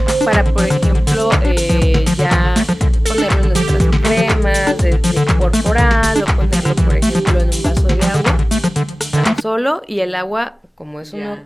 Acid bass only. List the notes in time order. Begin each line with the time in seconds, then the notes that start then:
0.21 D4
0.33 F3
0.46 D3
0.58 F3
0.70 D3
0.82 E3
0.95 D3
1.07 D3
1.32 D3
1.45 D4
1.69 F3
1.94 D3
2.06 F3
2.19 D3
2.31 E3
2.44 D3
2.56 A3
2.69 F3
2.81 D3
3.18 D4
3.43 D3
3.55 F3
3.68 D3
3.80 E3
3.93 D3
4.05 A3
4.17 F3
4.30 D3
4.67 D4
4.92 D3
5.04 F3
5.16 D3
5.29 E3
5.41 D3
5.53 A3
5.66 F3
5.78 D3
6.16 D4
6.41 D3
6.53 F3
6.65 D3
6.78 E3
6.90 D3
7.02 A3
7.15 F3
7.27 D3
7.64 D4
7.89 D3
8.02 F3
8.14 D3
8.26 E3
8.39 D3
8.51 A3
8.64 F3
8.76 D3
9.13 D3
9.25 A3
9.38 D4